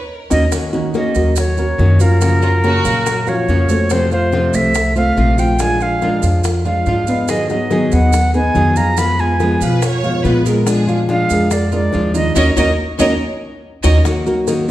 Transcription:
0.10 A#4
0.30 D#2 A#3 C#4 D#4 F#4 D#5, low bongo, maracas
0.51 D#3 A#3 C#4 F#4, high bongo, maracas
0.73 D#3 A#3 C#4 D#4 F#4 D#5, high bongo, maracas
0.94 D#3 A#3 C#4 F#4 D#5, high bongo, maracas
1.15 D#2 F#3 F#4 A#4, high bongo, maracas
1.36 C#5, muted nylon-string guitar stroke, high bongo, maracas
1.57 F#3 A#3 C#4 F#4 A#4, high bongo, maracas
1.78 F#2 D#3 A#3 C#4 F#4, high bongo, low bongo, maracas
2.00 F3 A#3 C#4 F4 F#4 A#4 F5, maracas
2.21 C#3 F3 A#3 C#4 F4 F#4 F5, high bongo, maracas
2.42 A#3 C#4 F4 F#4, high bongo, maracas
2.64 C#3 A#3 C#4 F#4 A#4 C#5, high bongo, maracas
2.84 A#2 F#3 F5, high bongo, maracas
3.06 muted nylon-string guitar stroke, high bongo, maracas
3.27 F3 A#3 C#4 F4 F#4 C#5 F5, high bongo, maracas
3.48 F2 C#3 F3 A#3 C#4 F#4, high bongo, low bongo, maracas
3.69 A3 A#3 C#4 F#4 A4 C5, maracas
3.90 C3 F3 A3 C4 F4 C5, high bongo, maracas
4.11 F3 A3 C4 F4 C5 F5, high bongo, maracas
4.32 C3 F3 A3 C4 F4, high bongo, maracas
4.53 C2 A3 A4 C5 E5, high bongo, maracas
4.74 muted nylon-string guitar stroke, high bongo, maracas
4.96 A3 C4 F4 A4 C5 F5, high bongo, maracas
5.17 A#1 C3 F3 A3 C4 F4, high bongo, low bongo, maracas
5.38 F3 A3 C4 F4 F5 G5, maracas
5.59 F3 G#3 D4 F4 F5 G#5, high bongo, maracas
5.80 G#3 D4 F4 F5, high bongo, maracas
6.02 F3 G#3 D4 F4 G#4 A#4, high bongo, maracas
6.22 F2 F3 F4 F5, high bongo, maracas
6.44 muted nylon-string guitar stroke, high bongo, maracas
6.65 F3 G#3 D4 F4 F5, high bongo, maracas
6.86 G#2 F3 G#3 D4 F4, high bongo, low bongo, maracas
7.07 G#3 B3 D4 F4 B4 D#5, maracas
7.28 D#3 F#3 B3 D#4 G#4 D#5, high bongo, maracas
7.49 F#3 B3 D#4 F#4 G#4 D#5 F#5, high bongo, maracas
7.70 D#3 F#3 B3 D#4 G#4, high bongo, maracas
7.92 D#2 B3 B4 D#5 F#5, high bongo, maracas
8.13 muted nylon-string guitar stroke, high bongo, maracas
8.34 B3 D#4 G#4 B4 D#5 G#5, high bongo, maracas
8.54 F2 D#3 F#3 B3 D#4 G#4, high bongo, low bongo, maracas
8.76 F3 B3 D#4 F4 G#4 F5 A#5, maracas
8.97 F3 G#3 B3 F4 F5 B5, high bongo, maracas
9.19 G#3 B3 F4 G#5, high bongo, maracas
9.40 F3 G#3 B3 F4 G#4 B4, high bongo, maracas
9.61 B2 F3 F4 B4 F5, high bongo, maracas
9.82 C#5, muted nylon-string guitar stroke, high bongo, maracas
10.03 F3 G#3 B3 F4 F5, high bongo, maracas
10.24 A#2 F3 G#3 B3 F4 B4, high bongo, low bongo, maracas
10.45 G#3 B3 F4 G#4 A#4, maracas
10.66 F3 G#3 D4 F4 G#4, high bongo, maracas
10.87 F3 G#3 D4 F4 F5, high bongo, maracas
11.08 F3 G#3 D4 F4 F5, high bongo, maracas
11.30 F2 G#3 G#4 A#4, high bongo, maracas
11.51 D5, muted nylon-string guitar stroke, high bongo, maracas
11.72 G#3 D4 F4 G#4 A#4 D5, high bongo, maracas
11.93 D#2 F3 G#3 D4 F4, high bongo, low bongo, maracas
12.14 D#3 G#3 D4 D#4 F4 D#5, maracas
12.35 D#2 A#3 C#4 D#4 F#4 A#4 C#5 D#5, low bongo, maracas
12.57 D#2 A#3 C#4 D#4 F#4 A#4 C#5 D#5, low bongo, maracas
12.99 D#2 A#3 C#4 D#4 F#4 A#4 C#5 D#5, low bongo, maracas
13.83 D#2 A#3 C#4 D#4 F#4 A#4 C#5 D#5, low bongo, maracas
14.05 D#3 A#3 D#4 F#4, high bongo, maracas
14.26 F#3 A#3 D#4 F#4 A#4, maracas
14.47 D#3 A#3 D#4 F#4, high bongo, maracas

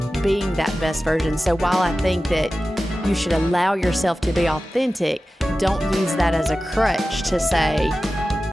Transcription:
Already playing: B3 D4 A4 D5
0.01 closed hi-hat
0.14 G1 A#3 G4 A4 F5, kick, closed hi-hat
0.28 closed hi-hat
0.41 G1 A#3 G4 A4 F5, closed hi-hat
0.54 closed hi-hat
0.67 F1 F6, snare, clap, tambourine
0.80 D6, closed hi-hat
0.94 D#1 A#5, closed hi-hat
1.07 A5, closed hi-hat
1.19 E1 D4 F#4 G4 E5, kick, closed hi-hat
1.33 closed hi-hat
1.46 kick, closed hi-hat
1.59 E1 D4 F#4 G4 A4, closed hi-hat
1.73 snare, clap, tambourine
1.85 E1 D4 F#4 G4 E5, closed hi-hat
1.99 E2, kick, closed hi-hat
2.12 closed hi-hat
2.25 F#1 A3 F#4 G#4 E5, kick, closed hi-hat
2.39 closed hi-hat
2.51 A1 A3 F#4 G#4 E5, closed hi-hat
2.65 closed hi-hat
2.78 A1, snare, clap, tambourine
2.90 A3 F#4 G#4 E5, closed hi-hat
3.03 B1 B3 D4 A4 C#5, closed hi-hat
3.18 closed hi-hat
3.29 B1 B3 D4 A4 C#5, kick, snare, crash
3.82 B1 B3 D4 A4 C#5, kick, snare
4.23 B1, kick, snare
4.35 G1 A#3 G4 A4 F5, kick, snare, crash
5.40 E1 D4 F#4 G4 C#5 E5, kick, closed hi-hat
5.67 E1 D5, kick, closed hi-hat
5.80 D4 F#4 G4 E5, closed hi-hat
5.93 snare, clap, tambourine
6.04 D4 F#4 G4 C#5 E5, closed hi-hat
6.20 B1 E5, kick, closed hi-hat
6.33 closed hi-hat
6.46 F#5, kick, closed hi-hat
6.72 G1 G5, closed hi-hat
6.86 closed hi-hat
6.99 snare, clap, tambourine
7.12 E1, closed hi-hat
7.25 E1 E5, closed hi-hat
7.38 F1, closed hi-hat
7.51 F#1 A3 F#4 G#4 E5 G#5, kick, closed hi-hat
7.78 F#1 A5, kick, closed hi-hat
7.91 A3 F#4 G#4 E5 G#5, closed hi-hat
8.04 G1, snare, clap, tambourine
8.17 A3 F#4 G#4 E5, closed hi-hat
8.30 A1, kick, closed hi-hat
8.43 closed hi-hat

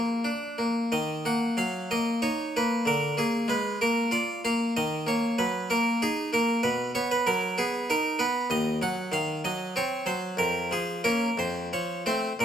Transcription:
Already playing: A#3
0.24 D4
0.58 A#3
0.92 D#3 D#5
1.25 A#3 F#5
1.57 F#3 F5
1.91 A#3 D#5
2.22 D#4 C#5
2.56 A#3 B4
2.85 D3 A#4
3.17 A#3 G#4
3.48 G#3 B4
3.81 A#3 A#4
4.11 F4 D5
4.45 A#3 F5
4.77 D#3 D#5
5.07 A#3 C#5
5.38 F#3 B4
5.70 A#3 A#4
6.02 D#4 G#4
6.33 A#3 A#4
6.63 B2 B4
6.95 B3 C#5
7.11 B4
7.27 F#3 A#4
7.58 B3 G#4
7.90 D#4 A#4
8.19 B3 B4
8.50 D#2 D#5
8.82 F#3 F#5
9.12 D#3 F5
9.45 F#3 D#5
9.76 C4 C#5
10.06 F#3 C5
10.37 F2 A#4
10.71 F3 G#4
11.04 A#3 C#4 A#4
11.38 F2 C5
11.73 F3 C#5
12.06 A3 C4 C5
12.39 A#2 A#4

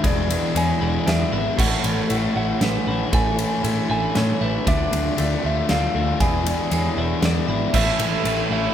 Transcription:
Already playing: D4 E4
0.02 E1 E2 E3 G#3 B3 E4 G#4 D5, kick, ride
0.07 D5
0.29 E3 G#3 B3 E4, ride
0.54 E2 E3 G#3 B3 E4 C#5 G#5, ride
0.79 E1 E3 G#3 B3 E4 D5
1.05 E2 E3 G#3 B3 D4 E4, snare, ride
1.09 E5
1.30 G#1 E3 G#3 B3 E4 E5
1.56 A1 A2 E3 A3 C#4 E4 A4 C#5 F#5, kick, crash
1.82 A1 A2 E3 A3 C#4 E4 A4, ride
2.08 A1 A2 E3 A3 C#4 E4, ride
2.34 A1 A2 E3 A3 C#4 E4 C#5 F#5
2.60 A1 A2 E3 A3 C#4 E4 B4 F#5, snare, ride
2.86 A1 A2 E3 A3 C#4 E4
3.12 A1 A2 E3 A3 C#4 E4 A4 G#5, kick, ride
3.37 A2 E3 A3 C#4 E4, ride
3.63 A2 E3 A3 C#4 E4 G#4, ride
3.88 A1 A2 E3 A3 C#4 E4 A4 G#5
4.13 A2 E3 A3 C#4 E4 C#5, snare, ride
4.39 A1 A2 E3 A3 C#4 E4 B4
4.65 D2 D3 A3 D4 F4 D5 E5, kick, ride
4.91 D2 D3 A3 D4 F4 D5, ride
5.17 D2 D3 A3 D4 F4, ride
5.42 D2 D3 A3 D4 F4 E5 F5
5.68 D2 D3 A3 D4 F4 F5 E6, snare, ride
5.94 D2 D3 A3 D4 E4 F4
6.19 E1 E2 E3 G#3 B3 E4 G#4 D5 G#5, kick, ride
6.45 E3 G#3 B3 E4, ride
6.71 E2 E3 G#3 B3 E4 C#5, ride
6.96 E1 E3 G#3 B3 E4 D5
7.21 E2 E3 G#3 B3 D4 E4 D5, snare, ride
7.48 G#1 E3 G#3 B3 E4 E5
7.72 A1 A2 E3 A3 C#4 E4 A4 E5, kick, crash
7.98 A1 A2 E3 A3 C#4 E4 A4, ride
8.24 A1 A2 E3 A3 C#4 E4, ride
8.49 A1 A2 E3 A3 C#4 E4 C#5 E5

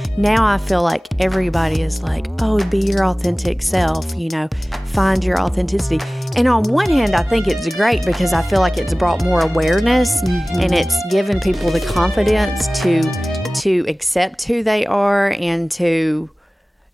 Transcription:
0.05 G1, kick, closed hi-hat
0.26 closed hi-hat
0.37 G1, kick, closed hi-hat
0.69 B1, closed hi-hat
0.90 closed hi-hat
1.11 G1, kick
1.22 closed hi-hat
1.33 clap
1.54 G2, kick, open hi-hat
1.75 A#1, kick, closed hi-hat
1.96 closed hi-hat
2.07 D2, kick
2.28 F2
2.39 A#1, kick, closed hi-hat
2.60 clap, closed hi-hat
2.81 closed hi-hat
2.87 closed hi-hat
2.92 closed hi-hat
2.97 closed hi-hat
3.24 A#2, closed hi-hat
3.35 A#1
3.45 D#1, kick, closed hi-hat
3.67 G2, closed hi-hat
3.74 D#2, kick, closed hi-hat
3.81 closed hi-hat
3.88 closed hi-hat
3.95 closed hi-hat
4.02 closed hi-hat
4.09 closed hi-hat
4.30 closed hi-hat
4.52 D#1, kick
4.62 closed hi-hat
4.73 G1, clap
4.84 D#1
4.94 G1, kick, open hi-hat
5.15 C2, kick, closed hi-hat
5.37 closed hi-hat
5.47 C2, kick
5.79 C3, kick, closed hi-hat
6.01 clap, closed hi-hat
6.22 closed hi-hat
6.27 closed hi-hat
6.32 D#2, closed hi-hat
6.38 closed hi-hat
6.59 C3
6.64 closed hi-hat
6.86 G1 F5, kick, closed hi-hat
7.07 D#5, closed hi-hat
7.18 G1, kick, closed hi-hat
7.28 F5
7.49 B1 D#5, closed hi-hat
7.71 D5, closed hi-hat
7.92 G1 D#5, kick
8.03 closed hi-hat
8.13 F5, clap
8.35 G2, kick, open hi-hat
8.56 A#1 D#5, kick, closed hi-hat
8.77 D5, closed hi-hat
8.88 D2, kick
8.98 D#5
9.09 F2
9.20 A#1 F5, kick, closed hi-hat
9.41 clap, closed hi-hat
9.62 D#5, closed hi-hat
9.68 closed hi-hat
9.73 closed hi-hat
9.78 closed hi-hat
9.84 F5
10.05 A#2, closed hi-hat
10.15 A#1
10.26 D#1 G5, kick, closed hi-hat
10.47 G2 F5, closed hi-hat
10.54 D#2, kick, closed hi-hat
10.62 closed hi-hat
10.69 G5, closed hi-hat
10.76 closed hi-hat
10.83 closed hi-hat
10.90 F5, closed hi-hat
11.11 D#5, closed hi-hat
11.32 D#1 F5, kick
11.43 closed hi-hat
11.54 D#5, snare
11.61 G1, snare
11.68 snare
11.75 snare, open hi-hat
11.80 D#1, snare
11.89 snare
11.96 C2 C3 G3 D#4 D5 G5, kick, closed hi-hat
12.18 C5
12.28 C2, kick, closed hi-hat
12.39 D5
12.60 C3 D#5, kick, cross-stick, closed hi-hat
12.81 clap
13.03 D5, closed hi-hat
13.13 D#2, closed hi-hat
13.24 D#5, closed hi-hat
13.35 closed hi-hat
13.40 C3
13.45 A#5, cross-stick, closed hi-hat

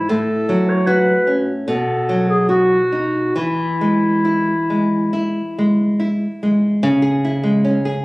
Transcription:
Already playing: E4
0.09 A2 A4
0.49 F#3
0.69 C#5
0.87 F#4 B4
1.27 C#4
1.66 B2 A4
2.09 F#3
2.29 G#4
2.49 F#4
2.92 D#4
3.36 E3 E4
3.81 G#3
4.25 E4
4.70 G#3
5.13 E4
5.58 G#3
6.00 E4
6.43 G#3
6.83 C#3
7.02 G#4
7.25 E4
7.43 G#3
7.65 C#4
7.85 G#4

